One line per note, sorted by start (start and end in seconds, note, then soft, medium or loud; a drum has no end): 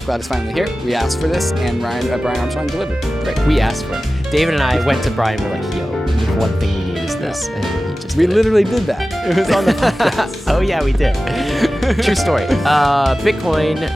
0.00 0.32 D2 medium
0.20 snare soft
0.33 0.52 D#2 medium
0.33 0.55 G4 medium
0.33 ride medium
0.53 0.65 D#3 medium
0.53 0.65 A3 medium
0.53 0.65 D4 medium
0.53 0.65 G4 medium
0.53 0.66 G#4 medium
0.53 0.65 A#4 medium
0.53 muted upright bass stroke soft
0.66 0.86 C2 medium
0.66 0.79 A4 medium
0.66 ride medium
0.78 snare soft
0.87 muted upright bass stroke soft
0.87 snare medium
1.00 1.33 D#2 medium
1.00 1.32 D3 medium
1.00 1.32 G3 medium
1.00 1.32 C4 medium
1.00 1.33 F4 medium
1.00 1.33 A4 medium
1.00 hi-hat pedal medium
1.00 ride medium
1.21 kick medium
1.21 ride medium
1.33 1.66 F2 loud
1.33 1.53 D#3 medium
1.33 1.53 A3 medium
1.33 1.53 D4 medium
1.33 1.53 G4 medium
1.33 1.54 G4 medium
1.33 1.53 A#4 medium
1.33 ride medium
1.55 1.70 G#4 medium
1.55 snare soft
1.67 2.00 G2 medium
1.67 1.88 A4 medium
1.67 ride medium
1.79 snare soft
1.89 2.03 A#4 medium
1.89 snare soft
2.00 2.12 D#2 medium
2.00 2.33 C3 medium
2.00 2.33 F3 medium
2.00 2.33 A#3 medium
2.00 2.33 D#4 medium
2.00 2.33 G4 medium
2.00 2.22 C5 medium
2.00 hi-hat pedal soft
2.00 ride medium
2.12 2.23 C2 medium
2.22 2.34 A1 medium
2.22 2.38 D5 loud
2.34 2.67 D2 medium
2.34 2.53 D3 medium
2.34 2.54 G3 medium
2.34 2.54 C4 medium
2.34 2.54 F4 medium
2.34 2.54 C5 medium
2.34 2.55 D#5 loud
2.34 hi-hat pedal medium
2.34 ride medium
2.56 2.70 C5 medium
2.68 3.01 C2 medium
2.68 2.89 D5 medium
2.68 snare soft
2.68 ride medium
2.90 3.04 C5 medium
2.90 kick medium
3.02 3.35 A#1 medium
3.02 3.21 D#3 medium
3.02 3.21 A3 medium
3.02 3.21 D4 medium
3.02 3.21 G4 medium
3.02 3.21 A#4 medium
3.02 3.24 D5 medium
3.02 hi-hat pedal medium
3.02 ride medium
3.23 3.40 D#5 loud
3.23 snare soft
3.35 3.68 G#1 medium
3.35 3.87 D3 medium
3.35 3.87 G3 medium
3.35 3.87 C4 medium
3.35 3.87 F4 medium
3.35 3.87 A4 medium
3.35 3.60 F5 loud
3.35 ride medium
3.57 3.73 D#5 medium
3.57 ride soft
3.69 3.81 A1 medium
3.69 3.92 D5 medium
3.69 ride medium
3.81 3.91 F1 medium
3.81 snare soft
3.92 4.02 D1 medium
3.92 3.99 F5 medium
3.92 snare soft
4.03 4.36 C2 loud
4.03 hi-hat pedal medium
4.03 ride medium
4.24 4.40 C#5 medium
4.24 ride soft
4.37 4.70 G2 medium
4.37 4.59 D5 loud
4.37 hi-hat pedal soft
4.37 ride medium
4.58 4.74 D#5 loud
4.58 kick medium
4.58 ride soft
4.70 5.03 F2 medium
4.70 4.95 F5 loud
4.70 ride medium
4.92 5.03 F3 medium
4.92 5.03 A#3 medium
4.92 5.03 D#4 medium
4.92 5.03 A4 medium
4.92 5.03 C5 medium
4.92 5.08 D5 loud
4.92 snare medium
5.04 5.37 A2 loud
5.04 5.25 A4 medium
5.04 hi-hat pedal medium
5.04 ride medium
5.25 5.40 F4 medium
5.25 ride soft
5.37 5.71 G2 loud
5.37 5.57 C#3 medium
5.37 5.57 F#3 medium
5.37 5.57 B3 medium
5.37 5.57 E4 medium
5.37 5.61 G4 medium
5.37 5.57 G#4 medium
5.37 ride medium
5.60 5.89 D3 medium
5.60 5.89 G3 medium
5.60 5.89 C4 medium
5.60 5.89 F4 medium
5.60 5.72 F#4 medium
5.60 5.89 A4 medium
5.72 6.04 F2 medium
5.72 5.85 F4 medium
5.72 ride medium
5.92 6.04 D3 medium
5.92 6.04 G3 medium
5.92 6.04 C4 medium
5.92 6.04 F4 medium
5.92 6.04 A4 medium
6.06 6.39 D2 medium
6.06 snare medium
6.17 snare medium
6.27 6.71 D#3 medium
6.27 6.71 D4 medium
6.27 6.71 G4 medium
6.27 6.71 A4 medium
6.27 6.71 A#4 medium
6.27 floor tom medium
6.39 6.72 F2 loud
6.39 snare medium
6.39 hi-hat pedal medium
6.60 kick medium
6.60 crash medium
6.73 7.06 G2 medium
6.73 6.93 D3 medium
6.73 6.93 G3 soft
6.73 6.93 C4 soft
6.73 6.93 F4 soft
6.73 6.93 A#4 medium
6.94 7.06 E4 medium
6.94 7.07 E5 medium
6.94 snare soft
7.07 7.40 C2 medium
7.07 7.17 D4 medium
7.07 7.18 D5 medium
7.07 hi-hat pedal medium
7.07 ride medium
7.28 7.43 D4 medium
7.28 7.44 D5 medium
7.41 7.74 D2 medium
7.41 7.62 A#3 medium
7.41 7.63 A#4 medium
7.41 ride soft
7.62 7.74 C3 medium
7.62 7.73 F3 medium
7.62 7.74 A#3 medium
7.62 7.94 A#3 medium
7.62 7.74 E4 medium
7.62 7.74 A4 medium
7.62 7.95 A#4 medium
7.62 snare medium
7.62 ride medium
7.75 8.08 G2 medium
7.75 7.94 D3 medium
7.75 7.94 G3 medium
7.75 7.94 C4 medium
7.75 7.94 F4 medium
7.75 7.94 A#4 medium
7.96 ride soft
8.09 8.42 F2 medium
8.09 hi-hat pedal medium
8.09 ride medium
8.31 ride soft
8.43 8.75 A2 medium
8.43 ride medium
8.64 8.75 C3 medium
8.64 8.75 F3 medium
8.64 8.75 A#3 medium
8.64 8.75 E4 medium
8.64 8.76 A4 medium
8.64 snare soft
8.77 9.10 G2 medium
8.77 snare soft
8.77 ride medium
8.98 9.05 G4 medium
8.98 9.05 G5 medium
8.98 kick medium
9.10 9.43 F2 medium
9.10 9.31 F4 medium
9.10 9.31 F5 loud
9.10 hi-hat pedal medium
9.10 ride medium
9.22 snare soft
9.32 9.46 F4 medium
9.32 9.48 F5 medium
9.32 snare soft
9.32 ride soft
9.44 9.77 D2 medium
9.44 9.63 F3 medium
9.44 9.64 A#3 medium
9.44 9.65 D4 medium
9.44 9.64 E4 medium
9.44 9.64 A4 medium
9.44 9.64 D5 medium
9.44 9.67 D5 medium
9.44 ride soft
9.66 9.97 D4 medium
9.66 9.98 D5 medium
9.78 9.98 A#1 medium
9.78 ride medium
9.99 muted upright bass stroke soft
9.99 ride soft
10.12 10.45 G1 medium
10.12 10.31 C3 medium
10.12 10.31 F3 medium
10.12 10.31 A#3 medium
10.12 10.32 E4 medium
10.12 10.31 A4 medium
10.12 hi-hat pedal soft
10.12 ride medium
10.33 ride medium
10.46 10.58 A1 medium
10.46 10.97 D3 medium
10.46 10.97 G3 medium
10.46 10.97 C4 medium
10.46 10.97 F4 medium
10.46 10.97 C5 medium
10.46 hi-hat pedal soft
10.58 10.68 G1 soft
10.68 10.79 F1 medium
10.68 ride soft
10.80 11.13 G1 medium
10.80 snare soft
10.80 ride medium
11.02 11.14 G4 medium
11.02 11.13 G5 medium
11.02 kick medium
11.12 11.47 A#1 medium
11.12 11.33 E3 medium
11.12 11.33 A3 medium
11.12 11.33 D4 medium
11.12 11.17 E4 medium
11.12 11.33 G4 medium
11.12 11.34 C5 medium
11.12 11.18 E5 medium
11.12 hi-hat pedal medium
11.12 ride medium
11.16 11.35 F4 medium
11.16 11.37 F5 medium
11.35 11.41 F4 medium
11.35 11.43 F5 medium
11.35 ride soft
11.48 11.59 C2 medium
11.48 11.99 D3 medium
11.48 11.99 G3 medium
11.48 11.99 C4 medium
11.48 11.69 D4 medium
11.48 11.99 F4 medium
11.48 12.00 A#4 medium
11.48 11.69 D5 loud
11.48 ride medium
11.59 11.70 A#1 soft
11.70 11.81 G1 medium
11.70 11.76 D4 medium
11.70 11.77 D5 medium
11.82 12.15 D2 medium
11.82 ride medium
12.04 12.09 G4 medium
12.04 12.11 G5 medium
12.04 snare medium
12.16 12.49 F2 medium
12.16 12.35 F3 medium
12.16 12.35 A#3 medium
12.16 12.35 E4 medium
12.16 12.37 F4 medium
12.16 12.35 A4 medium
12.16 12.36 D5 medium
12.16 12.37 F5 medium
12.16 hi-hat pedal medium
12.16 ride medium
12.38 12.50 F4 medium
12.38 12.51 F5 medium
12.38 ride soft
12.50 12.83 G2 medium
12.50 12.69 E3 medium
12.50 12.69 A3 medium
12.50 12.69 D4 medium
12.50 12.71 D4 medium
12.50 12.69 G4 medium
12.50 12.69 C5 medium
12.50 12.72 D5 medium
12.50 ride medium
12.72 12.84 D4 medium
12.72 12.85 D5 medium
12.72 snare soft
12.84 13.17 A#2 medium
12.84 ride medium
13.06 13.50 E4 medium
13.06 13.50 E5 medium
13.06 kick medium
13.06 ride medium
13.18 13.51 A2 medium
13.18 13.37 C3 medium
13.18 13.38 F3 medium
13.18 13.38 A#3 medium
13.18 13.38 E4 medium
13.18 13.38 A4 medium
13.18 hi-hat pedal medium
13.30 snare soft
13.40 snare soft
13.40 ride soft
13.52 13.85 F2 medium
13.52 13.72 E3 medium
13.52 13.72 A3 medium
13.52 13.72 D4 medium
13.52 13.73 D4 medium
13.52 13.72 G4 medium
13.52 13.72 C5 medium
13.52 13.74 D5 medium
13.52 ride medium
13.74 13.95 G4 medium
13.74 13.95 G5 medium
13.74 snare soft
13.86 13.95 D2 medium
13.86 ride medium